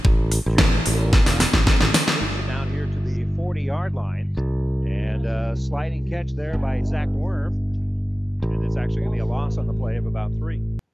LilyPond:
<<
  \new Staff \with { instrumentName = "Fingered electric bass" } { \clef bass \time 4/4 \key a \phrygian \tempo 4 = 111 a,,8 r16 a,,8 r16 a,,8 r16 e,,16 r16 a,,16 r16 a,,16 r8 | g,,1 | c,1 | g,,2.~ g,,8 a,,8~ |
a,,1 | }
  \new DrumStaff \with { instrumentName = "Drums" } \drummode { \time 4/4 bd8 hho8 <bd sn>8 hho8 <bd sn>16 <hho sn>16 <hho sn>16 <bd sn>16 <bd sn>16 sn16 <hho sn>16 sn16 | r4 r4 r4 r4 | r4 r4 r4 r4 | r4 r4 r4 r4 |
r4 r4 r4 r4 | }
>>